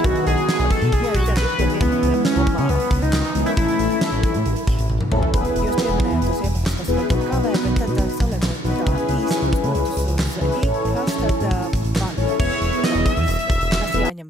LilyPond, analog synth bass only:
\new Staff \with { instrumentName = "Analog synth bass" } { \clef bass \time 4/4 \key e \major \tempo 4 = 136 b,,16 r16 b,,16 r8 b,,16 r16 b,16 b,,16 r16 b,,16 b,,16 b,,16 r16 b,,16 r16 | cis,16 r16 cis,16 r8 cis,16 r16 cis16 cis,16 r16 cis,16 cis,16 cis,16 r16 cis,16 r16 | a,,16 r16 a,,16 r8 a,,16 r16 a,16 a,,16 r16 a,,16 a,,16 a,,16 r16 a,,16 r16 | e,,16 r16 e,,16 r8 e,,16 r16 e,16 e,,16 r16 e,,16 e,,16 e,,16 r16 e,,16 r16 |
b,,16 r16 b,,16 r8 b,,16 r16 b,16 b,,16 r16 b,,16 b,,16 b,,16 r16 b,,16 r16 | cis,16 r16 cis,16 r8 cis,16 r16 cis16 cis,16 r16 cis,16 cis,16 cis,16 r16 cis,16 r16 | a,,16 r16 a,,16 r8 a,,16 r16 a,16 a,,16 r16 a,,16 a,,16 a,,16 r16 a,,16 r16 | e,,16 r16 e,,16 r8 e,,16 r16 e,16 e,,16 r16 e,,16 e,,16 e,,16 r16 e,,16 r16 | }